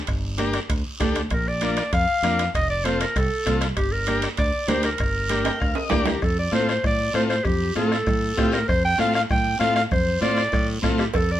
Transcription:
0.07 fingered electric bass G1, bombo low, bombo rim, high conga, high timbale, long guiro
0.38 transistor combo organ D4 G4 A#4, bombo rim, high conga, high timbale, short guiro
0.54 bombo rim, high timbale, short guiro
0.69 fingered electric bass D2, bombo low, bombo rim, high conga, high timbale, long guiro
1.00 fingered electric bass D2, transistor combo organ D4 G4 A4, bombo low, bombo rim, high conga, high timbale, low timbale, short guiro
1.15 bombo rim, high timbale, short guiro
1.30 fingered electric bass A#1, clarinet A#4, bombo low, bombo rim, high timbale, long guiro
1.48 clarinet D5
1.61 transistor combo organ D4 F4 A#4, bombo rim, high conga, high timbale, short guiro
1.77 bombo rim, high timbale, short guiro
1.93 fingered electric bass F2, clarinet F5, bombo low, bombo rim, high conga, high timbale, long guiro
2.23 fingered electric bass F2, transistor combo organ D4 F4 A#4, bombo rim, high conga, high timbale, short guiro
2.39 bombo rim, high timbale, short guiro
2.54 fingered electric bass F1, clarinet D#5, bombo low, bombo rim, high conga, high timbale, long guiro
2.70 clarinet D5
2.85 transistor combo organ C4 F4 A4, clarinet C5, bombo rim, high conga, high timbale, short guiro
3.00 clarinet A#4, bombo rim, high timbale, short guiro
3.16 fingered electric bass C2, clarinet A4, bombo low, bombo rim, high conga, high timbale, long guiro
3.46 fingered electric bass C2, transistor combo organ C4 F4 A4, bombo low, bombo rim, high conga, high timbale, short guiro
3.61 bombo rim, high timbale, short guiro
3.77 fingered electric bass G1, clarinet G4, bombo low, bombo rim, high conga, high timbale, long guiro
3.92 clarinet A#4
4.07 transistor combo organ D4 G4 A#4, bombo rim, high conga, high timbale, short guiro
4.22 bombo rim, high timbale, short guiro
4.37 fingered electric bass D2, clarinet D5, bombo low, bombo rim, high conga, high timbale, long guiro
4.68 fingered electric bass D2, transistor combo organ D4 G4 A#4, clarinet C5, bombo rim, high conga, high timbale, low timbale, short guiro
4.83 clarinet A#4, bombo rim, high timbale, short guiro
4.98 fingered electric bass G1, bombo low, bombo rim, high conga, high timbale, long guiro
5.29 transistor combo organ D4 G4 A#4, bombo rim, high conga, high timbale, short guiro
5.44 transistor combo organ G5, bombo rim, high timbale, short guiro
5.60 fingered electric bass D2, transistor combo organ F5, bombo low, bombo rim, high conga, long guiro
5.75 transistor combo organ D#5, high timbale
5.89 fingered electric bass D2, transistor combo organ D4 G4 A#4 D5, bombo low, bombo rim, high conga, low timbale, short guiro
6.05 transistor combo organ A#4, bombo rim, low timbale, short guiro
6.10 clarinet G4
6.22 fingered electric bass F2, clarinet A4, bombo low, bombo rim, high conga, long guiro
6.39 clarinet D5
6.52 fingered electric bass A2, transistor combo organ C4 F4 A4, clarinet C5, bombo rim, high conga, short guiro
6.69 clarinet C5, bombo rim, short guiro
6.83 fingered electric bass A2, clarinet D5, bombo low, bombo rim, high conga, low conga, long guiro
7.14 fingered electric bass A2, transistor combo organ C4 F4 A4, clarinet C5, bombo rim, high conga, short guiro
7.30 clarinet C5, bombo rim, short guiro
7.44 fingered electric bass F2, clarinet G4, bombo low, bombo rim, high conga, low conga, long guiro
7.75 fingered electric bass A2, transistor combo organ C4 F4 A4, clarinet A4, bombo rim, high conga, short guiro
7.92 bombo rim, short guiro
8.07 fingered electric bass A2, bombo low, bombo rim, high conga, low conga, long guiro
8.37 fingered electric bass A2, transistor combo organ C4 F4 G4, bombo low, bombo rim, high conga, short guiro
8.52 clarinet A#4, bombo rim, short guiro
8.68 fingered electric bass F2, clarinet C5, bombo low, bombo rim, long guiro
8.85 clarinet G5
8.98 fingered electric bass A2, transistor combo organ C4 F4 A4, clarinet F5, bombo rim, high conga, short guiro
9.14 clarinet F5, bombo rim, short guiro
9.30 fingered electric bass A2, clarinet G5, bombo low, bombo rim, high conga, low conga, long guiro
9.59 fingered electric bass A2, transistor combo organ C4 F4 A4, clarinet F5, bombo rim, high conga, short guiro
9.76 clarinet F5, bombo rim, short guiro
9.91 fingered electric bass F2, clarinet C5, bombo low, bombo rim, high conga, low conga, long guiro
10.21 fingered electric bass A2, transistor combo organ C4 F4 C5, clarinet D5, bombo rim, high conga, short guiro
10.37 bombo rim, short guiro
10.52 fingered electric bass A2, bombo low, bombo rim, high conga, low conga, long guiro
10.82 fingered electric bass A2, transistor combo organ C4 F4 A4, bombo low, bombo rim, high conga, low conga, short guiro
10.98 clarinet G4, bombo rim, short guiro
11.14 fingered electric bass F2, clarinet A4, bombo low, bombo rim, cowbell, high conga, long guiro
11.32 clarinet D5

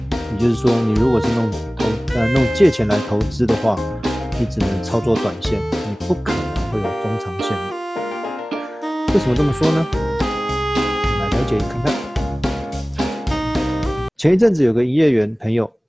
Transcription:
Already playing: fingered electric bass C2
0.11 fingered electric bass D#2, upright piano A#3 D#4 G4 A#4, kick, snare, closed hi-hat, tambourine
0.39 tenor saxophone G4, closed hi-hat
0.54 fingered electric bass C2
0.67 clean electric guitar A#3 D#4 G4 A#4, upright piano A#3 D#4 G4 A#4, snare, closed hi-hat, tambourine
0.82 muted fingered electric bass stroke
0.95 fingered electric bass D2, tenor saxophone A#4, kick, closed hi-hat
1.23 upright piano A#3 D#4 G4 A#4, snare, closed hi-hat, tambourine
1.52 fingered electric bass D#2, upright piano A#3 D#4 G4 A#4, closed hi-hat
1.66 fingered electric bass A#1
1.79 fingered electric bass C2, clean electric guitar A#3 D#4 G4 A#4, upright piano A#3 D#4 G4 A#4, tenor saxophone A#4, snare, closed hi-hat, tambourine
2.08 fingered electric bass D2, tenor saxophone C5, kick, closed hi-hat
2.36 fingered electric bass D#2, upright piano C4 D#4 G#4 C5, kick, snare, closed hi-hat, tambourine
2.64 closed hi-hat
2.79 fingered electric bass C2
2.91 clean electric guitar C4 D#4 G#4 C5, upright piano C4 D#4 G#4 C5, snare, closed hi-hat, tambourine
3.07 muted fingered electric bass stroke
3.21 fingered electric bass D2, kick, closed hi-hat
3.48 upright piano C4 D#4 G#4 C5, snare, closed hi-hat, tambourine
3.77 fingered electric bass D#2, upright piano C4 D#4 G#4 C5 C6, closed hi-hat
3.91 fingered electric bass A#1
4.03 fingered electric bass C2, clean electric guitar C4 D#4 G#4 C5, upright piano C4 D#4 G#4 A#4 G#5, snare, closed hi-hat, tambourine
4.19 upright piano F5
4.32 upright piano D#5, kick, snare, closed hi-hat
4.47 fingered electric bass C2
4.60 fingered electric bass F2, upright piano C4 D#4 F4 A4, kick, snare, closed hi-hat, tambourine
4.88 tenor saxophone F4, closed hi-hat
5.02 fingered electric bass D2
5.15 clean electric guitar A3 D#4 F4 C5, upright piano C4 D#4 F4 A4, tenor saxophone G4, snare, closed hi-hat, tambourine
5.30 muted fingered electric bass stroke
5.44 fingered electric bass D#2, tenor saxophone A4, kick, closed hi-hat
5.72 upright piano C4 D#4 F4 A4, snare, closed hi-hat, tambourine
6.00 fingered electric bass F2, upright piano C4 D#4 F4 A4, closed hi-hat
6.15 fingered electric bass C2
6.27 fingered electric bass D2, clean electric guitar A3 D#4 F4 C5, upright piano C4 D#4 F4 A4, tenor saxophone F4, snare, closed hi-hat, tambourine
6.56 fingered electric bass A1, kick, snare, closed hi-hat
6.72 tenor saxophone G4
6.84 upright piano A#3 D4 F4 A#4
7.39 upright piano A#3 D4 F4 A#4, clean electric guitar D4 F4 A#4 D5, tenor saxophone G4
7.71 tenor saxophone F4
7.95 hollow-body jazz guitar G#3 F4, upright piano A#3 D4 F4 A#4
8.11 hollow-body jazz guitar A#3 G4
8.23 upright piano A#3 D4 F4 A#4, hollow-body jazz guitar C4 G#4
8.38 hollow-body jazz guitar D4 A#4
8.51 upright piano A#3 D4 F4 A#4, clean electric guitar D4 F4 A#4 D5
8.82 tenor saxophone D#4
9.08 fingered electric bass G#1, upright piano G#3 C4 D#4 G4, kick, snare, crash, tambourine
9.36 tenor saxophone G4, kick, closed hi-hat
9.50 fingered electric bass G1
9.63 clean electric guitar G#3 D#4 G4 C5, upright piano G#3 C4 D#4 G4, tenor saxophone G4, snare, closed hi-hat, tambourine
9.79 muted fingered electric bass stroke
9.92 fingered electric bass C2, upright piano G#3 C4 D#4 G4, tenor saxophone A#4, kick, closed hi-hat
10.19 upright piano G#3 C4 D#4 G5, tenor saxophone G#4, kick, snare, closed hi-hat, tambourine
10.35 muted fingered electric bass stroke
10.49 fingered electric bass C2, closed hi-hat
10.75 clean electric guitar G#3 D#4 G4 C5, upright piano G#3 C4 D#4 G5, snare, closed hi-hat, tambourine
11.04 fingered electric bass A#1, kick, snare, closed hi-hat
11.31 fingered electric bass A#1, upright piano G#3 A#3 C#4 F4, tenor saxophone G4, kick, snare, closed hi-hat, tambourine
11.59 tenor saxophone F4, kick, closed hi-hat
11.75 fingered electric bass G#1
11.87 clean electric guitar G#3 C#4 F4 A#4, upright piano G#3 A#3 C#4 F4, snare, closed hi-hat, tambourine
12.03 muted fingered electric bass stroke
12.16 fingered electric bass C#2, upright piano G#3 A#3 C#4 F4, kick, closed hi-hat
12.43 upright piano G#3 A#3 C#4 F4, kick, snare, closed hi-hat, tambourine
12.72 fingered electric bass C#2, closed hi-hat
12.99 clean electric guitar G#3 C#4 F4 A#4, upright piano G#3 A#3 C#4 F4, snare, closed hi-hat, tambourine
13.27 fingered electric bass C2, tenor saxophone D#4, kick, snare, closed hi-hat
13.42 fingered electric bass A#1
13.55 fingered electric bass C2, upright piano G3 A#3 C4 D#4, kick, snare, closed hi-hat, tambourine
13.83 tenor saxophone G4, kick, closed hi-hat
13.97 fingered electric bass A#1

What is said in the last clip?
也就是说，你如果是弄投呃弄借钱来投资的话，你只能操作短线，你不可能会有中长线的。为什么这么说呢？我们来了解看看。前一阵子有个营业员朋友，